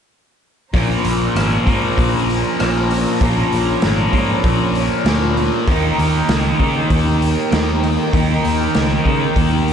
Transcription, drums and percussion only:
0.74 kick, open hi-hat
1.04 open hi-hat
1.36 cross-stick, open hi-hat
1.67 kick, open hi-hat
1.98 kick, open hi-hat
2.30 open hi-hat
2.60 cross-stick, open hi-hat
2.91 open hi-hat
3.21 kick, open hi-hat
3.52 open hi-hat
3.82 snare, open hi-hat
4.13 kick, open hi-hat
4.44 kick, open hi-hat
4.75 open hi-hat
5.06 snare, open hi-hat
5.37 open hi-hat
5.68 kick, open hi-hat
5.99 open hi-hat
6.29 snare, open hi-hat
6.60 kick, open hi-hat
6.90 kick, open hi-hat
7.22 open hi-hat
7.52 snare, open hi-hat
7.83 open hi-hat
8.13 kick, open hi-hat
8.45 open hi-hat
8.74 snare, open hi-hat
9.05 kick, open hi-hat
9.36 kick, open hi-hat
9.68 open hi-hat

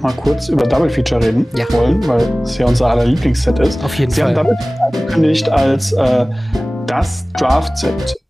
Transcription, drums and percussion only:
0.08 snare
0.24 kick, snare
0.73 brush sweep, kick, snare
1.21 kick, snare, hi-hat pedal
1.69 kick, snare, hi-hat pedal
2.01 snare
2.18 brush sweep, kick, snare
2.66 kick, snare, hi-hat pedal
2.99 snare
3.15 kick, snare
3.63 brush sweep, kick, snare
4.12 kick, snare
4.60 kick, snare, hi-hat pedal
4.93 snare
5.08 brush sweep, kick, snare
5.57 kick, snare, hi-hat pedal
6.05 kick, snare
6.53 brush sweep, kick, snare
7.01 kick, snare
7.50 kick, snare, hi-hat pedal
7.82 snare
7.98 brush sweep, kick, snare

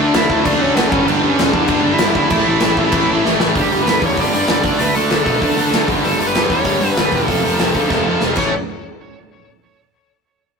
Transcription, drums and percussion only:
0.14 snare, crash
0.30 kick
0.46 kick, crash
0.77 snare, crash
0.92 kick
1.08 crash
1.39 snare, crash
1.53 kick
1.68 kick, crash
1.98 snare, crash
2.15 kick
2.30 kick, crash
2.60 snare, crash
2.77 kick
2.92 kick, crash
3.26 snare
3.40 snare
3.55 kick, open hi-hat
3.71 open hi-hat
3.87 snare, open hi-hat
4.02 kick, open hi-hat
4.17 kick, open hi-hat
4.33 open hi-hat
4.48 snare, open hi-hat
4.63 kick, open hi-hat
4.79 open hi-hat
4.94 open hi-hat
5.10 snare, open hi-hat
5.26 kick, open hi-hat
5.42 kick, open hi-hat
5.58 open hi-hat
5.73 snare, open hi-hat
5.88 kick, open hi-hat
6.04 open hi-hat
6.20 open hi-hat
6.35 snare, open hi-hat
6.50 kick, open hi-hat
6.65 kick, open hi-hat
6.81 open hi-hat
6.97 snare, open hi-hat
7.12 kick, open hi-hat
7.28 kick, open hi-hat
7.45 open hi-hat
7.59 snare, open hi-hat
7.74 kick, open hi-hat
7.90 kick, snare
8.21 snare
8.35 kick, crash

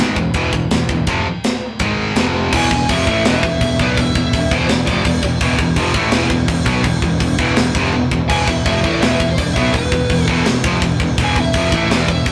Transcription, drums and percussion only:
0.16 kick
0.34 kick, ride bell
0.53 kick
0.71 snare, ride bell
0.89 kick
1.07 kick, ride bell
1.44 snare, ride bell
1.79 kick, ride bell
2.16 snare, ride bell
2.53 kick, crash
2.71 kick, crash
2.89 kick, crash
3.07 kick, crash
3.25 snare, crash
3.43 kick, crash
3.61 kick, crash
3.79 kick, crash
3.97 kick, crash
4.15 kick, crash
4.33 kick, crash
4.51 kick, crash
4.69 snare, crash
4.87 kick, crash
5.05 kick, crash
5.23 kick, crash
5.41 kick, crash
5.59 kick, crash
5.76 kick, crash
5.94 kick, crash
6.11 snare, crash
6.30 kick, crash
6.48 kick, crash
6.66 kick, crash
6.84 kick, crash
7.02 kick, crash
7.20 kick, crash
7.39 kick, crash
7.56 snare, crash
7.75 kick, crash
7.93 high tom
8.11 kick
8.30 kick, crash
8.48 kick, crash
8.66 kick, crash
8.84 kick, crash
9.02 snare, crash
9.20 kick, crash
9.38 kick, crash
9.56 kick, crash
9.74 kick, crash
9.92 kick, crash
10.10 kick, crash
10.28 kick, crash
10.46 snare, crash
10.64 kick, crash
10.82 kick, crash
11.00 kick, crash
11.18 kick, crash
11.36 kick, crash
11.53 kick, crash
11.72 kick, crash
11.91 snare, crash
12.08 kick, crash
12.26 kick, crash

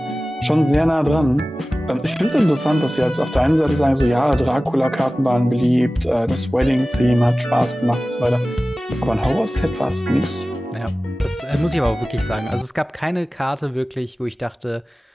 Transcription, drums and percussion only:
0.09 closed hi-hat
0.42 closed hi-hat
0.74 kick, snare, closed hi-hat
1.07 high tom
1.39 mid tom
1.59 snare
1.72 kick, closed hi-hat
2.05 closed hi-hat
2.38 snare, closed hi-hat
2.70 closed hi-hat
3.03 closed hi-hat
3.35 kick, closed hi-hat
3.68 snare, closed hi-hat
4.00 kick, snare, closed hi-hat
4.33 kick, closed hi-hat
4.65 closed hi-hat
4.98 snare, closed hi-hat
5.31 closed hi-hat
5.64 closed hi-hat
5.96 kick, closed hi-hat
6.29 snare, closed hi-hat
6.61 kick, closed hi-hat
6.94 kick, closed hi-hat
7.27 closed hi-hat
7.59 snare, closed hi-hat
7.92 closed hi-hat
8.25 closed hi-hat
8.58 kick, closed hi-hat
8.91 snare, closed hi-hat
9.24 kick, closed hi-hat
9.56 kick, closed hi-hat
9.89 closed hi-hat
10.22 snare, closed hi-hat
10.55 closed hi-hat
10.87 closed hi-hat
11.20 kick, snare, closed hi-hat
11.53 snare, closed hi-hat
11.85 kick, snare, closed hi-hat
12.18 kick, closed hi-hat
12.51 closed hi-hat

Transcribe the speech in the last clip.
schon sehr nah dran. Ähm, ich finde es interessant, dass sie jetzt auf der einen Seite sagen, so ja, Dracula-Karten waren beliebt, äh, das Wedding-Theme hat Spaß gemacht und so weiter. Aber ein Horror-Set war es nicht. Ja, das äh, muss ich aber auch wirklich sagen. Also es gab keine Karte wirklich, wo ich dachte,